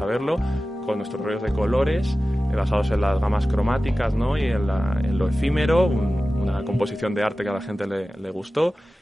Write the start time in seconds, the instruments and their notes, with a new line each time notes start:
Already playing: ambient pad A#3 G4 C5 D#5
0.38 fingered electric bass C2
1.47 fingered electric bass C2
2.94 fingered electric bass C2
3.67 fingered electric bass G1
3.88 fingered electric bass G1
4.04 fingered electric bass G1
4.40 fingered electric bass C2, ambient pad A#3
4.53 ambient pad G4
4.63 ambient pad C5
4.73 ambient pad D#5